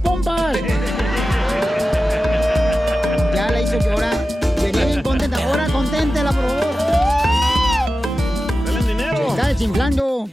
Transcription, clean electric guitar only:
X:1
M:4/4
L:1/16
Q:"Swing 16ths" 1/4=96
K:F
V:1 name="Clean electric guitar"
c z e c A z A z3 G z3 A z | B z d B A z A z3 G z3 A z | c z d c A z A z3 G z3 A z | c z e c B z G z3 A z3 G z |]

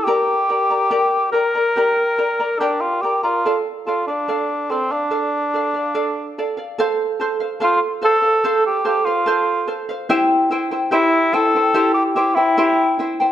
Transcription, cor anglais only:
X:1
M:4/4
L:1/16
Q:1/4=72
K:F
V:1 name="Cor anglais"
G6 B6 D F G F- | F z F D3 C D6- D z2 | z4 F2 A3 G G F3 z2 | z4 E2 A3 G G E3 z2 |]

